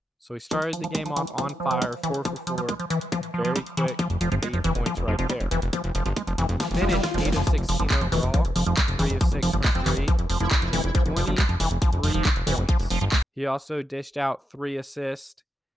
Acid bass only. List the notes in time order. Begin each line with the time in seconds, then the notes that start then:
0.51 F3
0.73 F3
0.84 F3
0.95 G#3
1.06 F3
1.16 E3
1.38 F3
1.60 F3
1.71 F3
1.82 G3
2.03 E3
2.25 F3
2.47 F3
2.58 F3
2.69 G#3
2.80 F3
2.90 E3
3.12 F3
3.34 F3
3.45 F3
3.56 G3
3.77 E3
3.99 F3
4.21 F3
4.32 F3
4.43 G#3
4.53 F3
4.64 E3
4.86 F3
5.08 F3
5.19 F3
5.30 G3
5.51 E3
5.73 F3
5.95 F3
6.06 F3
6.16 G#3
6.27 F3
6.38 E3
6.60 F3
6.82 G#3
6.93 G3
7.03 F4
7.14 F3
7.25 G#3
7.36 F3
7.47 F3
7.69 F3
7.80 F3
7.90 G#3
8.01 F3
8.12 E3
8.34 F3
8.56 F3
8.66 F3
8.77 G3
8.99 E3
9.21 F3
9.43 F3
9.53 F3
9.64 G#3
9.75 F3
9.86 E3
10.08 F3
10.30 F3
10.40 F3
10.51 G3
10.73 E3
10.95 F3
11.16 F3
11.27 F3
11.38 G#3
11.49 F3
11.60 E3
11.82 F3
12.03 F3
12.14 F3
12.25 G3
12.47 E3
12.69 F3
12.90 F3
13.01 F3
13.12 G#3